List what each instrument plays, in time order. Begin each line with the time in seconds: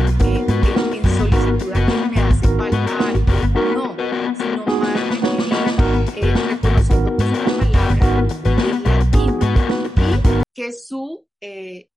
Already playing: fingered electric bass B1, string machine F#3 A#3 B3 F4
0.07 muted overdriven electric guitar stroke, closed hi-hat
0.19 fingered electric bass G#1, tine electric piano B3 D#4 F#4 A#4, muted overdriven electric guitar stroke, kick, closed hi-hat
0.34 muted overdriven electric guitar stroke, closed hi-hat
0.48 fingered electric bass G#2, overdriven electric guitar B3 F#4 B4, closed hi-hat
0.63 overdriven electric guitar B3 F#4 A#4, kick, closed hi-hat
0.76 tine electric piano B3 D#4 F#4 A#4, muted overdriven electric guitar stroke, snare
0.91 muted overdriven electric guitar stroke, closed hi-hat
1.03 fingered electric bass F#2, overdriven electric guitar B3 F#4 A#4, tine electric piano F#4 A#4, kick, open hi-hat
1.19 fingered electric bass G1, muted overdriven electric guitar stroke, snare, closed hi-hat
1.32 fingered electric bass G#1, tine electric piano B3 D#4 F#4 A#4, overdriven electric guitar B3 F#4 A#4, kick, closed hi-hat
1.48 muted overdriven electric guitar stroke
1.59 muted overdriven electric guitar stroke, closed hi-hat
1.74 fingered electric bass F#1, overdriven electric guitar B3 F#4 B4, tine electric piano F#4 A#4, closed hi-hat
1.87 overdriven electric guitar B3 F#4 A#4, tine electric piano F#4 A#4, snare
2.04 muted overdriven electric guitar stroke
2.15 fingered electric bass G#1, overdriven electric guitar B3 F#4 A#4, closed hi-hat
2.31 muted overdriven electric guitar stroke, kick, closed hi-hat
2.43 fingered electric bass G#1, tine electric piano B3 D#4 F#4 A#4, muted overdriven electric guitar stroke, kick, closed hi-hat
2.59 muted overdriven electric guitar stroke
2.72 fingered electric bass G#2, overdriven electric guitar B3 F#4 B4, closed hi-hat
2.87 overdriven electric guitar B3 F#4 A#4, closed hi-hat
2.99 tine electric piano B3 D#4 F#4 A#4, muted overdriven electric guitar stroke, snare
3.15 fingered electric bass G#1, muted overdriven electric guitar stroke, closed hi-hat
3.27 fingered electric bass F#1, overdriven electric guitar B3 F#4 A#4, tine electric piano F#4 B4, kick, open hi-hat
3.42 fingered electric bass G1, muted overdriven electric guitar stroke, closed hi-hat
3.55 tine electric piano B3 D#4 F#4 A#4, overdriven electric guitar B3 F#4 A#4
3.71 muted overdriven electric guitar stroke
3.84 muted overdriven electric guitar stroke
3.97 overdriven electric guitar B3 F#4 B4, tine electric piano F#4 A#4
4.10 overdriven electric guitar B3 F#4 A#4, tine electric piano F#4 A#4
4.27 muted overdriven electric guitar stroke
4.40 overdriven electric guitar B3 F#4 A#4
4.54 muted overdriven electric guitar stroke
4.66 tine electric piano B3 D#4 F#4 G#4, muted overdriven electric guitar stroke, snare
4.83 muted overdriven electric guitar stroke, snare
4.95 overdriven electric guitar B3 F#4 B4, snare
5.10 muted overdriven electric guitar stroke, snare
5.22 tine electric piano B3 D#4 F#4 B4 C#5, muted overdriven electric guitar stroke, snare
5.38 muted overdriven electric guitar stroke, snare
5.50 overdriven electric guitar B3 F#4 A#4, tine electric piano F#4 A#4 D#5, snare
5.66 muted overdriven electric guitar stroke, snare
5.78 fingered electric bass G#1, tine electric piano B3 D#4 F#4 A#4, overdriven electric guitar B3 F#4 A#4, kick, crash
5.94 muted overdriven electric guitar stroke, closed hi-hat
6.06 muted overdriven electric guitar stroke, closed hi-hat
6.21 fingered electric bass F#1, overdriven electric guitar B3 F#4 B4, tine electric piano F#4 A#4, closed hi-hat
6.34 overdriven electric guitar B3 F#4 A#4, tine electric piano F#4 A#4, snare
6.50 muted overdriven electric guitar stroke, closed hi-hat
6.63 fingered electric bass G#1, overdriven electric guitar B3 F#4 A#4, closed hi-hat
6.77 muted overdriven electric guitar stroke, kick, closed hi-hat
6.89 fingered electric bass G#1, tine electric piano B3 D#4 F#4 A#4, muted overdriven electric guitar stroke, kick, closed hi-hat
7.07 muted overdriven electric guitar stroke
7.18 fingered electric bass G#2, overdriven electric guitar B3 F#4 B4, closed hi-hat
7.34 overdriven electric guitar B3 F#4 A#4, closed hi-hat
7.45 tine electric piano B3 D#4 F#4 B4, muted overdriven electric guitar stroke, snare
7.61 fingered electric bass G#1, muted overdriven electric guitar stroke, closed hi-hat
7.73 fingered electric bass F#1, overdriven electric guitar B3 F#4 A#4, tine electric piano F#4 B4, kick, open hi-hat
7.89 fingered electric bass G1, muted overdriven electric guitar stroke, snare, closed hi-hat
8.01 fingered electric bass G#1, tine electric piano B3 D#4 F#4 A#4, overdriven electric guitar B3 F#4 A#4, kick, closed hi-hat
8.18 muted overdriven electric guitar stroke
8.29 muted overdriven electric guitar stroke, closed hi-hat
8.43 fingered electric bass G#1, overdriven electric guitar B3 F#4 B4, tine electric piano F#4 B4, closed hi-hat
8.56 overdriven electric guitar B3 F#4 A#4, tine electric piano F#4 B4, snare
8.72 muted overdriven electric guitar stroke, closed hi-hat
8.85 fingered electric bass B1, overdriven electric guitar B3 F#4 A#4, closed hi-hat
9.00 muted overdriven electric guitar stroke, closed hi-hat
9.13 fingered electric bass G#1, tine electric piano B3 D#4 F#4 G#4, muted overdriven electric guitar stroke, kick, closed hi-hat
9.27 muted overdriven electric guitar stroke, closed hi-hat
9.41 fingered electric bass G#2, overdriven electric guitar B3 F#4 B4, closed hi-hat
9.56 overdriven electric guitar B3 F#4 A#4, kick, closed hi-hat
9.68 tine electric piano B3 D#4 F#4 B4, muted overdriven electric guitar stroke, snare
9.84 muted overdriven electric guitar stroke, closed hi-hat
9.96 fingered electric bass F#2, overdriven electric guitar B3 F#4 A#4, tine electric piano F#4 A#4, kick, open hi-hat
10.11 fingered electric bass G1, muted overdriven electric guitar stroke, snare, closed hi-hat
10.24 fingered electric bass G#1, tine electric piano B3 D#4 F#4 A#4, overdriven electric guitar B3 F#4 A#4, kick, closed hi-hat
10.39 closed hi-hat